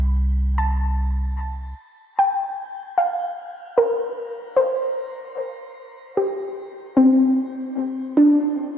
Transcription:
0.00 1.74 C2 medium
0.58 2.14 A5 soft
2.19 3.91 G5 medium
2.98 4.54 F5 medium
3.78 4.54 A#4 medium
4.56 6.30 C5 medium
6.17 6.94 G4 medium
6.97 8.70 C4 medium
8.17 8.77 D4 medium

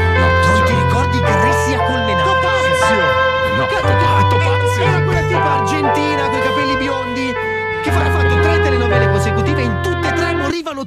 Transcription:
0.00 3.58 F2 medium
0.00 1.05 F4 soft
0.00 3.55 G4 medium
0.00 0.18 A4 medium
0.00 1.55 A4 soft
0.00 1.78 C5 medium
0.00 2.81 E5 medium
0.00 1.25 G5 medium
0.16 0.72 C5 medium
0.70 3.89 C3 soft
0.70 1.29 B4 medium
1.23 3.83 D5 medium
1.23 3.83 G5 medium
1.23 2.14 D6 medium
1.27 1.81 A4 medium
1.27 3.83 B5 medium
1.78 3.89 C5 soft
1.78 3.85 C5 medium
1.78 5.69 F5 soft
1.78 2.81 A5 soft
1.78 2.81 C6 medium
2.81 3.89 E5 medium
2.81 5.82 A5 medium
2.81 3.89 C6 medium
2.81 4.55 E6 medium
3.82 7.72 G2 soft
3.82 4.87 B4 medium
3.82 5.83 D5 medium
3.82 5.33 G5 soft
3.82 5.32 B5 medium
3.82 7.73 D6 medium
4.84 7.91 D3 soft
4.84 5.37 A4 soft
5.32 5.89 G4 soft
5.32 7.91 B4 soft
5.32 7.90 E5 soft
5.32 7.90 B5 medium
5.37 7.91 G5 soft
5.83 7.91 A4 soft
5.83 8.89 D5 soft
5.83 9.75 F5 soft
5.83 7.90 A5 medium
5.87 6.39 B4 medium
6.37 6.86 C5 medium
6.87 7.37 B4 soft
7.36 7.89 A4 soft
7.86 10.51 F2 soft
7.86 8.94 G#4 medium
8.38 10.51 F4 soft
8.38 10.51 G#4 soft
8.38 10.04 C5 medium
8.90 10.51 C3 soft
8.90 10.02 G4 medium
8.90 9.48 G4 soft
8.90 10.51 B4 soft
8.90 10.51 D5 medium
9.47 10.51 F4 soft
10.02 10.51 G4 medium
10.02 10.51 C5 medium
10.02 10.51 G5 medium
10.08 10.51 E5 soft

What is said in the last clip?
no. Non ti ricordi Grezia Colmenares? Topazio! No, che- Topazio. Era quella tipa argentina con i capelli biondi che fa- Beh, ha fatto comu- tre telenovele consecutive e in tutte e tre morivano